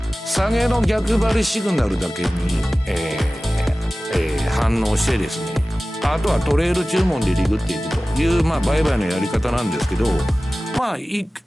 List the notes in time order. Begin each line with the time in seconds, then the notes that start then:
Already playing: A1 E3 A3 E4 A4 E5
0.03 closed hi-hat, tambourine
0.13 open hi-hat, tambourine
0.27 closed hi-hat, tambourine
0.36 A1, kick, clap, closed hi-hat, tambourine
0.51 open hi-hat, tambourine
0.60 A1, open hi-hat, tambourine
0.74 A1, closed hi-hat, tambourine
0.84 kick, closed hi-hat, tambourine
0.98 A1, closed hi-hat, tambourine
1.07 open hi-hat, tambourine
1.22 closed hi-hat, tambourine
1.31 kick, clap, closed hi-hat, tambourine
1.45 closed hi-hat, tambourine
1.55 open hi-hat, tambourine
1.69 closed hi-hat, tambourine
1.78 A1 G5, kick, closed hi-hat, tambourine
1.92 closed hi-hat, tambourine
2.02 open hi-hat, tambourine
2.16 closed hi-hat, tambourine
2.25 A1, kick, clap, closed hi-hat, tambourine
2.40 closed hi-hat, tambourine
2.49 A1, open hi-hat, tambourine
2.63 C2, closed hi-hat, tambourine
2.73 kick, closed hi-hat, tambourine
2.87 closed hi-hat, tambourine
2.96 open hi-hat, tambourine
3.11 closed hi-hat, tambourine
3.20 kick, clap, closed hi-hat, tambourine
3.34 closed hi-hat, tambourine
3.44 A1, open hi-hat, tambourine
3.58 closed hi-hat, tambourine
3.67 A1, kick, closed hi-hat, tambourine
3.81 closed hi-hat, tambourine
3.91 open hi-hat, tambourine
4.05 closed hi-hat, tambourine
4.14 A1, kick, clap, closed hi-hat, tambourine
4.29 open hi-hat, tambourine
4.38 A1, open hi-hat, tambourine
4.52 C2, closed hi-hat, tambourine
4.62 kick, closed hi-hat, tambourine
4.76 A1, closed hi-hat, tambourine
4.85 open hi-hat, tambourine
4.99 A1, closed hi-hat, tambourine
5.09 kick, clap, closed hi-hat, tambourine
5.23 closed hi-hat, tambourine
5.33 open hi-hat, tambourine
5.47 closed hi-hat, tambourine
5.56 A1 E5, kick, closed hi-hat, tambourine
5.70 A5, closed hi-hat, tambourine
5.80 open hi-hat, tambourine
5.94 closed hi-hat, tambourine
6.03 A1, kick, clap, closed hi-hat, tambourine
6.18 closed hi-hat, tambourine
6.27 A1, open hi-hat, tambourine
6.41 C2, closed hi-hat, tambourine
6.51 kick, closed hi-hat, tambourine
6.65 closed hi-hat, tambourine
6.74 open hi-hat, tambourine
6.89 closed hi-hat, tambourine
6.98 kick, clap, closed hi-hat, tambourine
7.12 closed hi-hat, tambourine
7.22 A1, open hi-hat, tambourine
7.36 closed hi-hat, tambourine
7.45 A1, kick, closed hi-hat, tambourine
7.59 closed hi-hat, tambourine
7.69 open hi-hat, tambourine
7.83 closed hi-hat, tambourine
7.92 A1, kick, clap, closed hi-hat, tambourine
8.07 open hi-hat, tambourine
8.16 A1, open hi-hat, tambourine
8.30 A1, closed hi-hat, tambourine
8.40 kick, closed hi-hat, tambourine
8.54 A1, closed hi-hat, tambourine
8.63 open hi-hat, tambourine
8.77 closed hi-hat, tambourine
8.87 kick, clap, closed hi-hat, tambourine
9.01 closed hi-hat, tambourine
9.10 open hi-hat, tambourine
9.25 closed hi-hat, tambourine
9.34 A1 G5, kick, closed hi-hat, tambourine
9.48 closed hi-hat, tambourine
9.58 open hi-hat, tambourine
9.72 closed hi-hat, tambourine
9.81 A1, kick, clap, closed hi-hat, tambourine
9.96 closed hi-hat, tambourine
10.05 A1, open hi-hat, tambourine
10.19 C2, closed hi-hat, tambourine
10.29 kick, closed hi-hat, tambourine
10.43 closed hi-hat, tambourine
10.52 open hi-hat, tambourine
10.66 closed hi-hat, tambourine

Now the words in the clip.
下げの逆張りシグナルだけに、えーえー、反応してですね、あとはトレール注文でリグっていくという、まあ、売買のやり方なんですけど、まあ、い、